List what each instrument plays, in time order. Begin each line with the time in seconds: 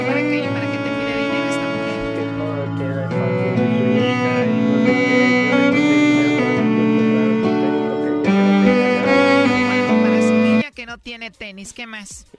Already playing: ambient pad B2 F#3 D4, steel-string acoustic guitar B2 B3 F#4
0.01 cello D4, steel-string acoustic guitar D4
0.43 ambient pad A2 E3 C#4, steel-string acoustic guitar A2, cello C#4
0.87 steel-string acoustic guitar A3
1.29 steel-string acoustic guitar E4
1.74 steel-string acoustic guitar A3
2.19 steel-string acoustic guitar A3 C#4 E4
2.66 steel-string acoustic guitar C#4
3.10 steel-string acoustic guitar B2, ambient pad B2 F#3 C#4, cello F#3
3.55 cello A3, steel-string acoustic guitar B3 C#4 F#4
3.96 cello B3, steel-string acoustic guitar B3
4.36 cello B3
4.42 cello A3, steel-string acoustic guitar C#4
4.85 cello B3, steel-string acoustic guitar B3 C#4 F#4
5.52 cello C#4
5.72 ambient pad A2 D4, steel-string acoustic guitar D3, cello D4
6.14 steel-string acoustic guitar A3 D4 F#4
6.39 cello B3
6.57 steel-string acoustic guitar A3, cello A3
6.99 steel-string acoustic guitar D4
7.43 steel-string acoustic guitar A3 D4 F#4
8.24 steel-string acoustic guitar G3, ambient pad G3 B3, cello G3
8.65 steel-string acoustic guitar B3 A4, cello B3
9.05 steel-string acoustic guitar B3, cello C#4
9.45 cello B3, steel-string acoustic guitar D4
9.88 cello A3, steel-string acoustic guitar B3 D4 A4